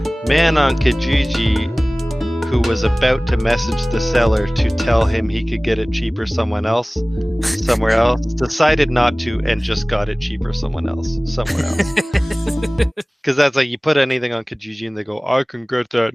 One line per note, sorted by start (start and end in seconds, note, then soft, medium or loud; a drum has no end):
0.05 0.24 A4 loud
0.05 0.87 D5 loud
0.05 closed hi-hat medium
0.27 0.61 A1 loud
0.27 0.45 F4 medium
0.27 closed hi-hat medium
0.38 closed hi-hat medium
0.48 0.89 E4 medium
0.60 0.69 B1 loud
0.70 0.81 G#1 loud
0.70 cross-stick medium
0.70 closed hi-hat medium
0.81 1.04 A1 loud
0.81 kick medium
0.91 1.10 E4 medium
0.91 1.32 C5 medium
0.91 closed hi-hat medium
1.03 1.12 C2 loud
1.13 1.45 A1 loud
1.13 1.32 D4 medium
1.13 kick medium
1.25 closed hi-hat medium
1.34 1.75 E4 medium
1.34 snare loud
1.46 1.69 E2 loud
1.46 kick loud
1.56 cross-stick medium
1.56 closed hi-hat medium
1.68 1.77 C3 loud
1.78 2.22 E1 loud
1.78 2.09 E4 loud
1.78 kick loud
1.78 closed hi-hat medium
1.99 2.60 G#4 medium
1.99 closed hi-hat medium
2.11 2.19 D4 medium
2.11 closed hi-hat medium
2.21 2.52 E2 loud
2.21 2.61 E4 medium
2.42 cross-stick medium
2.42 closed hi-hat medium
2.54 2.77 E2 loud
2.54 kick loud
2.64 3.25 B4 medium
2.64 snare loud
2.64 closed hi-hat medium
2.75 2.85 G#1 loud
2.86 3.20 D1 loud
2.86 3.47 G#4 medium
2.86 kick medium
2.97 closed hi-hat medium
3.19 3.28 B1 loud
3.29 3.63 E1 loud
3.29 3.49 A4 medium
3.29 kick loud
3.29 cross-stick medium
3.40 closed hi-hat medium
3.50 3.69 B4 loud
3.50 4.54 B4 loud
3.50 closed hi-hat medium
3.62 3.71 E2 loud
3.72 4.13 E1 loud
3.72 3.91 G#4 medium
3.72 closed hi-hat medium
3.83 closed hi-hat medium
3.93 4.34 E4 medium
4.15 4.26 E1 loud
4.15 cross-stick medium
4.15 closed hi-hat medium
4.26 4.57 E1 loud
4.26 kick medium
4.37 4.55 E4 medium
4.37 closed hi-hat medium
4.58 4.81 E2 loud
4.58 4.77 D4 medium
4.58 4.79 C5 medium
4.58 kick medium
4.70 closed hi-hat medium
4.80 4.91 F1 loud
4.80 5.20 E4 medium
4.80 5.00 D5 medium
4.80 snare loud
4.91 5.01 E1 loud
4.91 kick loud
5.01 5.22 E2 loud
5.01 5.22 E5 medium
5.01 kick loud
5.01 cross-stick medium
5.01 open hi-hat medium
5.23 5.85 A1 loud
5.23 5.54 E4 medium
5.56 5.65 D4 medium
5.66 6.07 E4 medium
5.88 6.11 A1 loud
6.09 6.22 A2 loud
6.21 6.30 A1 medium
6.31 6.65 E2 loud
6.31 6.92 G#4 medium
6.64 6.74 A2 loud
6.96 7.16 A1 loud
6.96 7.15 A4 medium
7.17 7.28 A1 loud
7.17 7.36 F4 medium
7.29 7.52 A1 loud
7.39 7.79 E4 medium
7.50 7.60 A2 loud
7.60 7.71 G#1 loud
7.72 7.95 A1 loud
7.82 8.01 E4 medium
7.93 8.03 C2 loud
8.03 8.45 A1 loud
8.03 8.22 D4 medium
8.25 8.66 E4 medium
8.68 9.03 E1 loud
8.68 8.99 E4 loud
9.01 9.31 E2 medium
9.01 9.10 D4 medium
9.11 9.52 E4 medium
9.33 9.56 G#1 loud
9.55 9.68 B1 loud
9.66 9.76 G#1 loud
9.76 10.21 D1 loud
9.76 10.37 G#4 medium
10.19 10.40 B1 loud
10.41 10.62 E1 loud
10.41 10.60 B4 loud
10.62 10.74 E1 loud
10.62 10.81 G#4 medium
10.74 11.04 E2 medium
10.84 11.25 E4 medium
11.06 11.17 E1 loud
11.17 11.48 E1 medium
11.27 11.46 E4 medium
11.49 11.83 E2 loud
11.49 11.68 D4 medium
11.70 12.11 E4 medium
11.82 11.92 F1 loud
12.14 12.76 A1 loud
12.14 12.45 E4 loud
12.14 kick loud
12.14 crash medium
12.47 12.56 D4 medium
12.57 12.92 E4 medium
12.78 12.92 A1 loud
12.78 kick loud